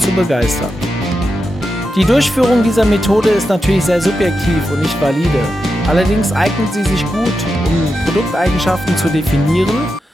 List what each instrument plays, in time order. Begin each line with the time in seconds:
0.01 picked electric bass A#1, overdriven electric guitar A#2, snare, closed hi-hat, shaker
0.22 muted overdriven electric guitar stroke, muted picked electric bass stroke, closed hi-hat, shaker
0.33 shaker
0.42 picked electric bass D2, overdriven electric guitar D3, kick, closed hi-hat, shaker
0.54 shaker
0.62 picked electric bass G1, overdriven electric guitar G2, closed hi-hat, shaker
0.72 shaker
0.81 picked electric bass A#1, overdriven electric guitar A#2, snare, closed hi-hat, shaker
1.01 picked electric bass F2, overdriven electric guitar F3, snare, shaker
1.11 floor tom, shaker
1.22 picked electric bass G1, overdriven electric guitar G2, kick, closed hi-hat
1.43 picked electric bass G1, overdriven electric guitar G2, closed hi-hat
1.62 picked electric bass A#1, overdriven electric guitar A#2, harmonica F5, snare, closed hi-hat
1.82 harmonica C5, muted picked electric bass stroke, muted overdriven electric guitar stroke, closed hi-hat
2.02 picked electric bass D2, overdriven electric guitar D3, harmonica F5, kick, closed hi-hat
2.23 picked electric bass G1, overdriven electric guitar G2, harmonica C5, closed hi-hat
2.43 picked electric bass G1, overdriven electric guitar G2, harmonica F5, snare, closed hi-hat
2.63 picked electric bass G1, overdriven electric guitar G2, harmonica C5, closed hi-hat
2.83 picked electric bass G1, overdriven electric guitar G2, harmonica F5, kick, closed hi-hat
3.03 picked electric bass G1, overdriven electric guitar G2, harmonica C5, closed hi-hat
3.23 picked electric bass A#1, overdriven electric guitar A#2, harmonica D5, snare, closed hi-hat
3.43 muted overdriven electric guitar stroke, muted picked electric bass stroke, closed hi-hat
3.64 picked electric bass D2, overdriven electric guitar D3, kick, closed hi-hat
3.84 picked electric bass G1, overdriven electric guitar G2, harmonica F5, closed hi-hat
4.05 picked electric bass G1, overdriven electric guitar G2, harmonica G5, snare, closed hi-hat
4.24 picked electric bass G1, overdriven electric guitar G2, closed hi-hat
4.36 snare
4.44 picked electric bass G1, overdriven electric guitar G2, kick, closed hi-hat
4.64 picked electric bass G1, overdriven electric guitar G2, harmonica F5, closed hi-hat
4.84 picked electric bass A#1, overdriven electric guitar A#2, harmonica D5, snare, closed hi-hat
5.05 harmonica A#4, muted picked electric bass stroke, muted overdriven electric guitar stroke, closed hi-hat
5.25 picked electric bass D2, overdriven electric guitar D3, harmonica G4, kick, closed hi-hat
5.44 picked electric bass G1, overdriven electric guitar G2, closed hi-hat
5.64 picked electric bass A#1, overdriven electric guitar A#2, snare, closed hi-hat
5.85 picked electric bass F2, overdriven electric guitar F3, kick, closed hi-hat
5.96 snare
6.05 picked electric bass G1, overdriven electric guitar G2, kick, closed hi-hat
6.25 picked electric bass G1, overdriven electric guitar G2, closed hi-hat
6.35 harmonica G5
6.45 picked electric bass A#1, overdriven electric guitar A#2, harmonica D5, snare, closed hi-hat
6.59 harmonica C5
6.66 muted picked electric bass stroke, muted overdriven electric guitar stroke, closed hi-hat
6.72 harmonica G5
6.86 picked electric bass D2, overdriven electric guitar D3, harmonica D5, kick, closed hi-hat
7.01 harmonica C5
7.06 picked electric bass G1, overdriven electric guitar G2, closed hi-hat
7.13 harmonica D5
7.26 picked electric bass A#1, overdriven electric guitar A#2, snare, closed hi-hat
7.46 picked electric bass F2, overdriven electric guitar F3, snare
7.55 floor tom
7.66 picked electric bass G1, overdriven electric guitar G2, kick, closed hi-hat, crash, shaker
7.86 picked electric bass G1, overdriven electric guitar G2, closed hi-hat, shaker
7.94 harmonica G5
8.05 picked electric bass A#1, overdriven electric guitar A#2, snare, closed hi-hat, shaker
8.10 harmonica D5
8.22 harmonica C5, muted picked electric bass stroke
8.26 muted overdriven electric guitar stroke, closed hi-hat, shaker
8.35 harmonica G5
8.46 picked electric bass D2, overdriven electric guitar D3, harmonica D5, kick, closed hi-hat, shaker
8.62 harmonica C5
8.67 picked electric bass G1, overdriven electric guitar G2, closed hi-hat, shaker
8.76 harmonica G5
8.87 picked electric bass G1, overdriven electric guitar G2, snare, closed hi-hat, shaker
9.06 picked electric bass G1, overdriven electric guitar G2, closed hi-hat, shaker
9.18 shaker
9.26 picked electric bass G1, overdriven electric guitar G2, kick, closed hi-hat, shaker
9.46 picked electric bass G1, overdriven electric guitar G2, harmonica C6, closed hi-hat, shaker
9.66 picked electric bass A#1, overdriven electric guitar A#2, harmonica D6, snare, closed hi-hat, shaker
9.88 muted overdriven electric guitar stroke, muted picked electric bass stroke, closed hi-hat, shaker